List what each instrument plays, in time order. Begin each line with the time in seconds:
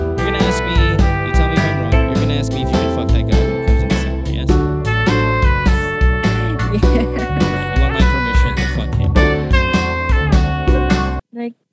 Already playing: fingered electric bass E2, tonewheel organ E3 G3 B3 E4, grand piano B3 E4 G4
0.17 fingered electric bass B1, horn section E3 B3 A4, trumpet G4, closed hi-hat
0.39 fingered electric bass B1, clean electric guitar G3 B3 E4 G4, grand piano B3 E4 A4, trumpet B4, snare, closed hi-hat, tambourine
0.75 fingered electric bass G1, trumpet A4, kick, closed hi-hat
0.94 trumpet A4
0.99 horn section E3 B3 G4, trumpet G4, kick, snare, closed hi-hat, tambourine
1.34 fingered electric bass B1, kick, snare, closed hi-hat
1.56 fingered electric bass G1, horn section C3 A3 E4, clean electric guitar G3 B3 E4 G4, snare, closed hi-hat, tambourine
1.92 fingered electric bass A1, clean electric guitar A3 C4 E4 A4, tonewheel organ A3 C4 E4, grand piano C4 E4 A4, kick, closed hi-hat
2.15 fingered electric bass A1, snare, closed hi-hat, tambourine
2.51 horn section E3 C4 G4, closed hi-hat
2.62 fingered electric bass C2
2.73 fingered electric bass E2, clean electric guitar A3 C4 E4 A4, grand piano C4 E4 A4, snare, closed hi-hat, tambourine
3.09 fingered electric bass A2, kick, closed hi-hat
3.32 fingered electric bass C3, horn section E3 C4 A4, kick, snare, closed hi-hat, tambourine
3.68 kick, closed hi-hat
3.79 fingered electric bass C2
3.90 fingered electric bass C2, clean electric guitar A3 C4 E4 A4, snare, closed hi-hat, tambourine
4.25 fingered electric bass C#2, closed hi-hat
4.49 fingered electric bass D2, tonewheel organ F#3 D4 F#4, grand piano D4 F#4 A4, kick, snare, closed hi-hat, tambourine
4.84 fingered electric bass A1, trumpet A4, closed hi-hat
5.06 fingered electric bass A1, clean electric guitar A3 D4 F#4 A4, grand piano D4 F#4 A4, trumpet C5, snare, closed hi-hat, tambourine
5.42 fingered electric bass F#1, trumpet B4, kick, closed hi-hat
5.66 trumpet A4, kick, snare, closed hi-hat, tambourine
6.01 fingered electric bass B1, kick, closed hi-hat
6.23 fingered electric bass A1, clean electric guitar A3 D4 F#4 A4, snare, closed hi-hat, tambourine
6.59 fingered electric bass A#1, clean electric guitar A3 D4 F#4 A4, closed hi-hat
6.82 fingered electric bass B1, tonewheel organ B3 D4, grand piano D4 F#4 B4, kick, snare, closed hi-hat, tambourine
7.19 trumpet F#4, closed hi-hat
7.29 fingered electric bass D2
7.40 fingered electric bass F#1, clean electric guitar B3 D4 F#4 B4, grand piano D4 F#4 B4, snare, closed hi-hat, tambourine
7.76 fingered electric bass B2, kick, closed hi-hat
7.90 trumpet A4
8.00 fingered electric bass B1, trumpet B4, kick, snare, closed hi-hat, tambourine
8.35 kick, closed hi-hat
8.46 fingered electric bass C2
8.57 fingered electric bass C2, clean electric guitar B3 D4 F#4 B4, snare, tambourine
8.75 high tom
8.93 fingered electric bass C#2, mid tom
9.04 floor tom
9.15 fingered electric bass D2, horn section F#3 D4 A4, tonewheel organ A3 C4 D4 F#4, grand piano D4 E4 C5, trumpet D5, kick, snare, crash, tambourine
9.22 grand piano F#4
9.51 fingered electric bass F#2, trumpet C5, kick, closed hi-hat
9.73 fingered electric bass E2, clean electric guitar A3 D4 F#4 C5, snare, closed hi-hat, tambourine
10.09 trumpet A4, kick, closed hi-hat
10.21 fingered electric bass D2
10.32 trumpet F#4, kick, snare, closed hi-hat, tambourine
10.67 fingered electric bass C2, grand piano D4 F#4 B4, kick, snare, closed hi-hat
10.75 grand piano C5
10.90 fingered electric bass C2, clean electric guitar A3 D4 F#4 C5, snare, closed hi-hat, tambourine